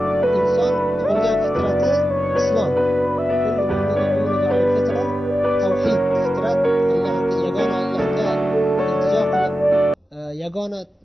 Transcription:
0.00 1.52 F#1 medium
0.00 1.52 F#2 medium
0.00 0.21 A3 medium
0.00 0.22 D4 medium
0.00 0.22 F#4 medium
0.00 0.62 A4 medium
0.00 0.24 D5 loud
0.21 0.51 A3 medium
0.21 0.51 D4 medium
0.21 0.51 F#4 medium
0.21 0.51 B4 medium
0.21 1.05 B4 medium
0.61 1.00 A3 medium
0.61 1.00 D4 medium
0.61 1.00 F#4 medium
0.61 1.01 A4 medium
1.04 1.45 E5 medium
1.15 1.44 A3 medium
1.15 1.44 D4 medium
1.15 1.45 F#4 medium
1.15 1.45 A4 medium
1.44 2.10 D5 medium
1.55 3.65 F#1 medium
1.55 3.65 F#2 medium
1.55 1.74 B3 medium
1.55 1.75 D4 medium
1.55 1.75 F#4 medium
1.55 1.75 B4 medium
1.82 2.21 B3 medium
1.82 2.21 D4 medium
1.82 2.21 F#4 medium
1.82 2.21 B4 medium
2.10 2.60 C#5 loud
2.35 2.64 B3 medium
2.35 2.65 D4 medium
2.35 2.65 F#4 medium
2.35 2.65 B4 medium
2.65 3.19 B4 medium
2.76 3.15 B3 medium
2.76 3.15 D4 medium
2.76 3.15 F#4 medium
2.76 3.15 B4 medium
3.18 3.59 E5 loud
3.29 3.58 B3 medium
3.29 3.58 D4 medium
3.29 3.58 F#4 medium
3.29 3.59 D5 medium
3.58 4.13 D5 medium
3.69 5.80 G1 medium
3.69 5.80 G2 medium
3.69 3.89 B3 medium
3.69 3.89 D4 medium
3.69 3.89 G4 medium
3.69 3.89 B4 medium
3.95 4.35 B3 medium
3.95 4.35 D4 medium
3.95 4.35 G4 medium
3.95 4.35 C#5 medium
4.11 4.24 C#5 medium
4.25 4.52 D5 medium
4.49 4.79 B3 medium
4.49 4.79 D4 medium
4.49 4.79 G4 medium
4.49 5.30 B4 medium
4.49 4.79 D5 medium
4.89 5.28 B3 medium
4.89 5.28 D4 medium
4.89 5.29 G4 medium
4.89 5.29 C#5 medium
5.31 5.73 D5 medium
5.43 5.72 B3 medium
5.43 5.73 D4 medium
5.43 5.73 G4 medium
5.43 5.73 B4 medium
5.71 6.26 C#5 medium
5.84 7.94 F#1 medium
5.84 7.94 F#2 medium
5.84 6.03 A#3 medium
5.84 6.03 C#4 medium
5.84 6.03 F#4 medium
5.84 6.04 A#4 medium
6.10 6.49 A#3 medium
6.10 6.49 C#4 medium
6.10 6.49 F#4 medium
6.10 6.49 A#4 medium
6.25 6.38 B4 medium
6.37 6.66 C#5 medium
6.63 6.93 A#3 medium
6.63 6.93 C#4 medium
6.63 6.93 F#4 medium
6.63 7.71 A#4 medium
6.63 6.93 C#5 medium
7.04 7.43 A#3 medium
7.04 7.43 C#4 medium
7.04 7.43 F#4 medium
7.04 7.43 C#5 medium
7.58 7.87 A#3 medium
7.58 7.87 C#4 medium
7.58 7.87 F#4 medium
7.58 7.87 C#5 medium
7.98 9.94 F#1 medium
7.98 9.94 F#2 medium
7.98 8.17 A3 medium
7.98 8.17 D4 medium
7.98 8.18 F#4 medium
7.98 8.18 A4 medium
8.23 8.63 A3 medium
8.23 8.63 D4 medium
8.23 8.63 F#4 medium
8.23 8.63 A4 medium
8.53 8.81 A4 medium
8.77 9.07 A3 medium
8.77 9.07 D4 medium
8.77 9.07 F#4 medium
8.77 9.07 A4 medium
8.77 9.08 C#5 medium
9.06 9.33 D5 loud
9.17 9.57 A3 medium
9.17 9.57 D4 medium
9.17 9.57 F#4 medium
9.17 9.57 A4 medium
9.33 9.45 F#5 loud
9.59 9.94 D5 loud
9.71 9.94 A3 medium
9.71 9.94 D4 medium
9.71 9.94 F#4 medium
9.71 9.94 A4 medium

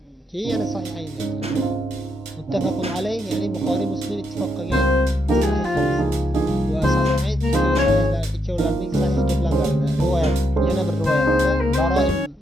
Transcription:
0.44 1.49 C#2 soft
0.44 1.17 G#2 soft
0.49 1.54 C4 soft
0.49 1.19 D#4 soft
0.49 open hi-hat soft
0.56 1.58 F4 soft
0.85 closed hi-hat soft
1.07 open hi-hat soft
1.18 1.52 G#2 soft
1.18 1.55 G#3 soft
1.18 1.55 C#4 soft
1.18 1.56 D#4 soft
1.18 closed hi-hat soft
1.42 snare soft
1.50 2.54 C#2 soft
1.50 2.57 G#2 soft
1.55 2.60 C4 soft
1.55 2.63 D#4 soft
1.55 open hi-hat soft
1.62 2.49 F4 soft
1.91 open hi-hat soft
2.25 closed hi-hat soft
2.47 2.60 C3 soft
2.47 2.61 C#4 soft
2.47 2.62 F4 soft
2.56 3.59 C#2 soft
2.56 3.28 G#2 soft
2.61 3.65 C4 soft
2.61 3.30 D#4 soft
2.61 open hi-hat soft
2.67 3.69 F4 soft
2.82 snare soft
2.96 closed hi-hat soft
3.19 open hi-hat soft
3.29 3.62 G#2 soft
3.29 3.66 G#3 soft
3.29 3.66 C#4 soft
3.29 3.66 D#4 soft
3.29 closed hi-hat soft
3.54 open hi-hat soft
3.61 4.69 C#2 soft
3.61 4.33 G#2 soft
3.66 4.70 C4 soft
3.66 4.37 D#4 soft
3.66 open hi-hat soft
3.72 4.71 F4 soft
4.01 closed hi-hat soft
4.24 open hi-hat soft
4.35 4.71 G#2 soft
4.35 4.71 G#3 soft
4.35 4.72 C#4 soft
4.35 4.73 D#4 soft
4.35 open hi-hat soft
4.70 5.59 C#2 medium
4.70 5.24 G3 soft
4.70 5.25 C4 soft
4.70 5.04 C4 medium
4.70 5.25 F4 soft
4.70 5.25 A#4 medium
4.70 5.05 C5 medium
4.70 open hi-hat soft
5.06 closed hi-hat soft
5.28 5.74 F3 medium
5.28 5.74 A#3 soft
5.28 5.43 A#3 medium
5.28 5.74 D#4 medium
5.28 5.75 G4 medium
5.28 5.44 A#4 medium
5.28 open hi-hat soft
5.41 5.68 G#3 medium
5.41 5.67 G#4 medium
5.41 closed hi-hat soft
5.63 6.00 F3 medium
5.63 6.00 F4 medium
5.63 muted upright bass stroke soft
5.63 open hi-hat soft
5.75 6.42 C#2 medium
5.75 5.97 E3 soft
5.75 5.97 A3 soft
5.75 5.97 D4 soft
5.75 5.97 G4 medium
5.75 open hi-hat soft
5.98 6.30 F3 medium
5.98 6.30 A#3 soft
5.98 6.30 D#4 soft
5.98 6.30 G#4 medium
6.12 closed hi-hat soft
6.34 6.80 F3 medium
6.34 6.79 A#3 medium
6.34 6.80 D#4 medium
6.34 6.80 G#4 medium
6.34 open hi-hat soft
6.46 6.79 C2 medium
6.46 open hi-hat soft
6.82 7.83 C#2 medium
6.82 7.02 F3 medium
6.82 7.02 A#3 soft
6.82 7.15 C4 medium
6.82 7.03 D#4 soft
6.82 7.03 G#4 medium
6.82 7.16 C5 medium
6.82 open hi-hat soft
7.04 snare soft
7.17 closed hi-hat soft
7.40 7.56 A#3 medium
7.40 7.56 A#4 medium
7.40 open hi-hat soft
7.52 7.86 F3 medium
7.52 7.86 A#3 soft
7.52 7.76 C4 medium
7.52 7.87 D#4 medium
7.52 7.87 G#4 medium
7.52 7.76 C5 medium
7.52 closed hi-hat soft
7.75 8.08 C#4 medium
7.75 snare soft
7.75 open hi-hat soft
7.79 8.10 C#5 medium
7.87 8.76 G#1 medium
7.87 8.08 F3 soft
7.87 8.08 A#3 soft
7.87 8.08 D#4 soft
7.87 8.08 G#4 medium
7.87 open hi-hat soft
8.23 closed hi-hat soft
8.58 8.93 F3 medium
8.58 8.93 A#3 soft
8.58 8.93 D#4 soft
8.58 8.93 A#4 medium
8.58 open hi-hat soft
8.81 muted upright bass stroke soft
8.92 9.59 C#2 medium
8.92 9.14 G#3 medium
8.92 9.14 C#4 soft
8.92 9.14 F#4 soft
8.92 9.14 B4 medium
8.92 open hi-hat soft
9.17 9.47 G3 medium
9.17 9.47 C4 medium
9.17 9.47 F4 medium
9.17 9.47 A#4 medium
9.29 closed hi-hat soft
9.51 9.96 G#3 medium
9.51 9.96 C#4 medium
9.51 9.96 G4 medium
9.51 9.97 C5 medium
9.51 open hi-hat soft
9.63 9.96 D2 medium
9.63 closed hi-hat soft
9.87 open hi-hat soft
9.98 10.64 C#2 medium
9.98 10.18 F#3 soft
9.98 10.19 B3 soft
9.98 10.19 E4 soft
9.98 10.19 A4 medium
9.98 open hi-hat soft
10.22 10.52 G3 medium
10.22 10.52 C4 soft
10.22 10.52 F4 soft
10.22 10.52 A#4 medium
10.22 snare soft
10.36 closed hi-hat soft
10.56 11.01 G#3 medium
10.56 11.01 C#4 medium
10.56 11.01 G4 medium
10.56 11.01 C5 medium
10.68 11.01 G#2 medium
10.68 open hi-hat soft
11.04 12.05 C#2 medium
11.04 11.62 C5 medium
11.04 open hi-hat soft
11.09 11.64 C4 medium
11.26 11.71 A#3 medium
11.26 11.71 D#4 medium
11.26 11.71 G#4 medium
11.26 11.72 C5 medium
11.39 closed hi-hat soft
11.61 11.77 A#3 medium
11.61 11.76 A#4 medium
11.73 11.98 C4 medium
11.73 11.99 C5 medium
11.73 closed hi-hat soft
11.95 12.07 G#3 medium
11.95 12.26 C#4 medium
11.95 12.07 C#4 medium
11.95 12.07 F#4 medium
11.95 12.08 C#5 medium
11.95 12.26 C#5 medium
11.95 open hi-hat soft
12.08 12.26 F#2 medium
12.08 open hi-hat soft

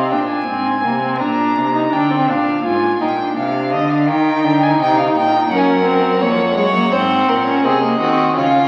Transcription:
0.00 0.14 C3 medium
0.00 0.14 C4 medium
0.00 0.10 F5 medium
0.11 0.48 A#2 medium
0.11 0.48 D4 medium
0.11 0.29 G5 medium
0.30 1.19 G#5 medium
0.48 0.86 G#2 medium
0.48 0.84 C4 medium
0.84 1.22 C3 medium
0.84 1.02 A#3 medium
1.02 1.22 C4 medium
1.20 1.59 A#2 medium
1.20 1.74 D4 medium
1.20 1.94 A#5 medium
1.57 1.92 C3 medium
1.75 1.92 D#4 medium
1.93 2.31 D3 medium
1.93 2.12 D4 medium
1.93 2.31 G5 medium
2.11 2.31 C4 medium
2.29 2.64 A#2 medium
2.29 2.65 D4 medium
2.29 2.65 F5 medium
2.65 3.00 G#2 medium
2.65 3.00 F4 medium
2.65 3.00 G#5 medium
3.01 3.36 A#2 medium
3.01 3.08 D#4 medium
3.01 3.36 G5 medium
3.19 4.10 D4 medium
3.37 3.74 C3 medium
3.37 3.72 F5 medium
3.72 4.10 D3 medium
3.72 3.92 D#5 medium
3.90 4.08 F5 medium
4.08 4.45 D#3 medium
4.08 5.50 D#4 medium
4.08 4.64 G5 medium
4.44 4.79 D3 medium
4.63 4.79 G#5 medium
4.79 5.14 C3 medium
4.79 4.97 G5 loud
4.98 5.05 F5 medium
5.15 5.50 A#2 medium
5.15 5.50 G5 loud
5.50 6.19 F#2 medium
5.50 5.85 C#4 loud
5.50 6.22 A#4 medium
5.50 5.59 F#5 medium
5.58 5.67 G#5 medium
5.66 7.67 F#5 medium
5.85 6.22 C4 medium
6.21 6.58 F2 medium
6.21 6.56 A#3 medium
6.21 6.56 C#5 medium
6.56 6.94 F#2 medium
6.56 6.74 G#3 medium
6.56 6.94 C#5 medium
6.75 6.92 A#3 medium
6.92 7.28 G#2 medium
6.92 7.46 C4 loud
6.92 7.30 C5 medium
7.29 7.66 A#2 medium
7.29 7.64 A#4 medium
7.47 7.66 C#4 medium
7.64 8.00 C3 medium
7.64 7.82 C4 medium
7.64 8.00 G#4 medium
7.64 8.37 D#5 medium
7.83 8.01 A#3 medium
8.00 8.38 D#3 medium
8.00 8.37 C4 medium
8.00 8.36 F#4 medium
8.36 8.68 C#3 medium
8.36 8.68 C#4 medium
8.36 8.68 F4 medium
8.36 8.68 F5 medium

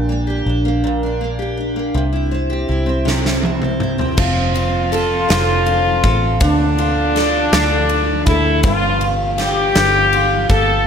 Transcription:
0.00 0.42 A#1 medium
0.00 0.83 A#2 medium
0.00 0.45 D4 soft
0.00 0.27 G4 medium
0.09 0.64 A#3 soft
0.27 1.38 G4 soft
0.46 1.91 A#1 medium
0.46 1.02 D4 soft
0.65 1.20 A#3 soft
0.84 2.03 A#2 medium
1.03 1.56 D4 soft
1.21 1.75 A#3 soft
1.39 2.49 G4 medium
1.57 2.02 D4 soft
1.76 2.02 A#3 soft
1.94 2.65 C2 medium
1.94 3.04 C3 medium
2.13 2.67 E4 soft
2.31 2.86 C4 soft
2.50 3.60 G4 medium
2.68 4.14 C2 medium
2.68 3.23 E4 soft
2.86 3.42 C4 soft
3.05 4.25 C3 medium
3.05 snare soft
3.24 3.79 E4 soft
3.24 snare soft
3.43 3.98 C4 soft
3.43 high tom medium
3.62 4.25 G4 soft
3.62 mid tom medium
3.80 4.25 E4 soft
3.80 mid tom medium
3.98 5.28 C4 soft
3.98 floor tom medium
4.17 5.25 F1 medium
4.17 7.67 F3 medium
4.17 6.37 F4 medium
4.17 kick loud
4.17 crash loud
4.54 5.66 F4 medium
4.54 ride soft
4.92 6.03 A4 medium
4.92 ride soft
5.29 6.00 F1 medium
5.29 6.48 C4 medium
5.29 snare loud
5.29 ride medium
5.66 6.78 F4 medium
5.66 ride soft
6.04 6.39 A1 medium
6.04 7.16 A4 medium
6.04 kick medium
6.04 ride soft
6.40 7.48 D2 medium
6.40 9.91 D3 medium
6.40 8.27 D4 medium
6.40 kick loud
6.40 ride medium
6.78 8.67 F4 medium
6.78 ride soft
7.16 8.26 A4 medium
7.16 snare soft
7.16 ride soft
7.52 8.23 D2 medium
7.52 9.75 D4 medium
7.52 snare loud
7.52 ride medium
7.89 ride soft
8.26 8.62 D2 medium
8.26 8.61 E4 loud
8.26 8.71 A4 medium
8.26 kick medium
8.26 ride soft
8.63 9.71 G1 loud
8.63 10.87 G2 medium
8.63 9.08 F4 medium
8.63 kick loud
8.63 ride medium
9.01 10.12 F4 medium
9.01 ride soft
9.38 10.45 G4 loud
9.38 10.48 G4 medium
9.38 snare soft
9.38 ride soft
9.75 10.46 G1 medium
9.75 10.87 B3 medium
9.75 snare medium
9.75 ride medium
10.13 10.87 F4 medium
10.13 ride soft
10.50 10.84 G1 medium
10.50 10.87 G4 medium
10.50 10.84 A4 loud
10.50 kick medium
10.50 ride soft

